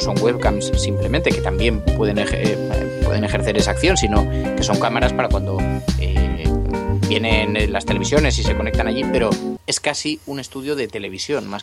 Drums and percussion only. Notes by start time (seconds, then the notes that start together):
0.16 snare, closed hi-hat, tambourine
0.44 kick, closed hi-hat
0.73 kick, closed hi-hat
1.02 closed hi-hat
1.30 snare, closed hi-hat, tambourine
1.59 kick, closed hi-hat
1.88 kick, closed hi-hat
2.16 snare, closed hi-hat
2.45 snare, closed hi-hat, tambourine
2.73 kick, closed hi-hat
3.02 kick, closed hi-hat
3.30 closed hi-hat
3.59 snare, closed hi-hat, tambourine
3.88 kick, closed hi-hat
4.16 kick, closed hi-hat
4.45 closed hi-hat
4.73 snare, closed hi-hat, tambourine
5.02 kick, closed hi-hat
5.31 kick, closed hi-hat
5.59 closed hi-hat
5.88 snare, closed hi-hat, tambourine
6.17 kick, closed hi-hat
6.45 kick, closed hi-hat
6.74 snare, closed hi-hat
7.03 snare, closed hi-hat, tambourine
7.31 kick, closed hi-hat
7.60 kick, closed hi-hat
7.88 closed hi-hat
8.17 snare, closed hi-hat, tambourine
8.45 kick, closed hi-hat
8.74 kick, closed hi-hat
9.03 closed hi-hat
9.31 snare, closed hi-hat, tambourine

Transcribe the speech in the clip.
son webcams simplemente, que también pueden, eh, pueden ejercer esa acción, sino que son cámaras para cuando eh, vienen las televisiones y se conectan allí, pero es casi un estudio de televisión más